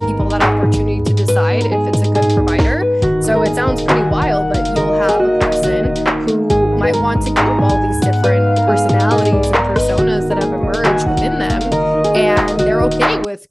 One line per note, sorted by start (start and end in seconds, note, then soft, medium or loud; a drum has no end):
0.00 0.19 G#1 loud
0.00 0.40 G#2 medium
0.00 1.05 G#3 medium
0.00 0.63 B3 medium
0.00 0.19 D#4 medium
0.00 0.39 A#4 medium
0.00 0.24 D#5 medium
0.20 0.61 G#1 loud
0.20 1.93 D#4 medium
0.30 closed hi-hat medium
0.41 1.27 G#2 loud
0.41 1.24 G#4 loud
0.41 clap loud
0.41 closed hi-hat medium
0.63 0.73 G#2 loud
0.63 1.50 B3 medium
0.74 0.97 G#1 loud
0.74 closed hi-hat medium
0.96 1.06 D#2 loud
1.06 1.90 G#2 loud
1.06 1.71 G#3 medium
1.06 closed hi-hat medium
1.17 closed hi-hat medium
1.28 2.14 G#2 medium
1.28 1.59 B4 loud
1.28 closed hi-hat medium
1.50 2.37 B3 medium
1.61 1.71 A#4 medium
1.61 closed hi-hat medium
1.72 3.07 G#3 medium
1.72 2.13 G#4 medium
1.93 2.17 G#2 loud
1.93 3.24 D#4 medium
1.93 closed hi-hat medium
2.04 closed hi-hat medium
2.15 3.07 G#2 loud
2.15 2.28 B2 loud
2.15 2.56 G#4 medium
2.15 closed hi-hat medium
2.22 2.36 G#2 loud
2.22 closed hi-hat medium
2.30 closed hi-hat medium
2.37 2.58 B1 loud
2.37 3.52 B3 medium
2.48 closed hi-hat medium
2.59 2.78 A#4 medium
2.59 kick loud
2.59 snare medium
2.81 3.00 B4 medium
3.02 3.65 D#1 loud
3.02 6.46 D#3 medium
3.02 3.88 D#3 loud
3.02 13.26 D#4 medium
3.02 6.47 F#4 medium
3.02 3.33 F#4 loud
3.02 6.47 A#4 medium
3.02 closed hi-hat medium
3.24 4.11 D#4 medium
3.35 3.45 A#4 medium
3.45 4.54 A#3 medium
3.45 3.86 G#4 medium
3.45 closed hi-hat medium
3.67 3.91 D#1 loud
3.67 5.41 D#5 medium
3.78 closed hi-hat medium
3.89 4.01 F1 loud
3.89 4.75 D#3 medium
3.89 4.72 F#4 medium
3.89 4.10 G#5 medium
3.89 clap loud
3.89 closed hi-hat loud
4.00 4.10 D#1 loud
4.11 4.21 D#1 loud
4.11 4.98 D#4 medium
4.11 4.52 F#5 medium
4.22 4.45 D#1 loud
4.22 closed hi-hat medium
4.43 4.54 F1 loud
4.54 5.38 F#1 loud
4.54 5.19 A#3 medium
4.54 4.75 F5 medium
4.54 closed hi-hat medium
4.65 closed hi-hat medium
4.76 5.62 D#3 loud
4.76 5.07 A#4 loud
4.76 6.02 D#5 loud
4.76 closed hi-hat medium
4.98 5.84 D#4 medium
5.09 5.18 G#4 medium
5.09 closed hi-hat medium
5.19 6.28 A#3 medium
5.19 5.60 F#4 medium
5.41 5.65 D#1 loud
5.41 7.20 D#5 medium
5.41 clap medium
5.41 closed hi-hat medium
5.52 closed hi-hat medium
5.63 5.75 A#1 loud
5.63 6.55 D#3 medium
5.63 6.46 F#4 loud
5.63 closed hi-hat medium
5.74 5.84 D#1 loud
5.85 6.26 D#1 loud
5.85 7.15 D#4 medium
5.96 closed hi-hat medium
6.07 clap loud
6.28 6.78 A#3 medium
6.28 closed hi-hat medium
6.50 6.84 G#1 loud
6.50 7.36 G#2 medium
6.50 9.94 G#3 medium
6.50 9.94 B3 medium
6.50 6.81 G#4 medium
6.50 closed hi-hat medium
6.72 7.58 B3 medium
6.83 7.00 G#2 loud
6.83 6.92 B4 medium
6.93 8.01 G#3 medium
6.93 7.34 A#4 medium
6.93 closed hi-hat medium
6.99 7.14 G#1 loud
7.15 7.57 G#1 loud
7.15 8.89 D#4 loud
7.26 closed hi-hat medium
7.37 8.23 G#2 loud
7.37 8.20 G#4 medium
7.37 7.58 A#5 medium
7.37 clap loud
7.37 closed hi-hat loud
7.58 7.69 G#2 loud
7.58 8.45 B3 medium
7.58 7.99 G#5 medium
7.70 7.93 G#1 loud
7.70 closed hi-hat medium
7.91 8.02 D#2 loud
8.02 8.86 G#2 loud
8.02 8.66 G#3 medium
8.02 8.23 F#5 medium
8.02 closed hi-hat medium
8.13 closed hi-hat medium
8.24 9.10 G#2 medium
8.24 8.55 B4 loud
8.24 9.07 F5 loud
8.24 closed hi-hat medium
8.46 9.32 B3 medium
8.56 8.67 A#4 medium
8.56 closed hi-hat medium
8.67 9.75 G#3 medium
8.67 9.08 G#4 medium
8.89 9.12 G#2 loud
8.89 10.19 D#4 medium
8.89 closed hi-hat medium
9.00 closed hi-hat medium
9.11 10.03 G#2 loud
9.11 9.23 B2 loud
9.11 9.52 G#4 loud
9.11 9.32 D#5 loud
9.11 closed hi-hat medium
9.18 9.32 G#2 loud
9.18 closed hi-hat medium
9.25 closed hi-hat medium
9.32 9.74 B1 loud
9.32 10.47 B3 medium
9.32 9.73 D5 medium
9.43 closed hi-hat medium
9.54 9.74 A#4 medium
9.54 clap loud
9.75 9.97 G#1 loud
9.75 10.03 G#3 medium
9.75 9.96 B4 medium
9.75 9.96 D#5 medium
9.75 cross-stick medium
9.75 open hi-hat medium
9.98 10.60 D#1 loud
9.98 10.84 D#3 loud
9.98 13.26 D#3 medium
9.98 13.26 F#4 medium
9.98 10.29 F#4 loud
9.98 13.26 A#4 medium
9.98 closed hi-hat medium
10.20 11.06 D#4 medium
10.31 10.40 A#4 medium
10.41 11.50 A#3 medium
10.41 10.82 G#4 medium
10.41 closed hi-hat medium
10.63 10.86 D#1 loud
10.63 12.37 D#5 medium
10.74 closed hi-hat medium
10.85 10.97 F1 loud
10.85 11.71 D#3 medium
10.85 11.68 F#4 medium
10.85 11.06 G#5 medium
10.85 clap loud
10.85 closed hi-hat loud
10.96 11.06 D#1 loud
11.06 11.17 D#1 loud
11.06 11.93 D#4 medium
11.06 11.47 F#5 medium
11.17 11.41 D#1 loud
11.17 closed hi-hat medium
11.39 11.49 F1 loud
11.50 12.33 F#1 loud
11.50 12.15 A#3 medium
11.50 11.71 F5 medium
11.50 closed hi-hat medium
11.61 closed hi-hat medium
11.72 12.57 D#3 loud
11.72 12.03 A#4 loud
11.72 12.98 D#5 loud
11.72 closed hi-hat medium
11.93 12.80 D#4 medium
12.04 12.14 G#4 medium
12.04 closed hi-hat medium
12.15 13.24 A#3 medium
12.15 12.56 F#4 medium
12.37 12.60 D#1 loud
12.37 13.26 D#5 medium
12.37 clap medium
12.37 closed hi-hat medium
12.48 closed hi-hat medium
12.59 12.71 A#1 loud
12.59 13.26 D#3 medium
12.59 13.26 F#4 loud
12.59 closed hi-hat medium
12.70 12.80 D#1 loud
12.80 13.22 D#1 loud
12.80 13.26 D#4 medium
12.91 closed hi-hat medium
13.02 clap loud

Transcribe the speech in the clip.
people that opportunity to decide if it's a good provider. So it sounds pretty wild, but you'll have a person who might want to keep all these different personalities and personas that have emerged within them. And they're okay with